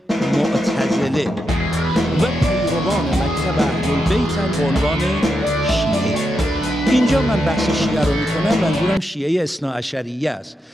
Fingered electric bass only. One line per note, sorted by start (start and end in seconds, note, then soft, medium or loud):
1.49 1.66 E1 medium
1.71 1.88 E1 medium
1.95 2.12 E1 medium
2.19 2.36 E1 medium
2.43 2.60 B1 medium
2.66 2.83 A1 medium
2.88 3.06 D2 medium
3.13 3.30 E1 medium
3.35 3.70 D2 medium
3.82 4.00 E1 medium
4.06 4.23 E1 medium
4.28 4.46 E1 medium
4.52 4.69 A1 medium
4.76 4.93 D2 medium
4.98 5.15 D2 medium
5.21 5.39 D2 medium
5.45 5.63 D2 medium
5.69 5.86 A1 medium
5.91 6.09 F#2 medium
6.14 6.32 B2 medium
6.39 6.56 D2 medium
6.61 6.96 B1 medium
7.10 7.27 D2 medium
7.32 7.49 D2 medium
7.55 7.73 D2 medium
7.78 7.96 G#1 medium
8.03 8.20 A1 medium
8.27 8.44 A1 medium
8.50 8.67 A1 medium
8.73 8.90 A1 medium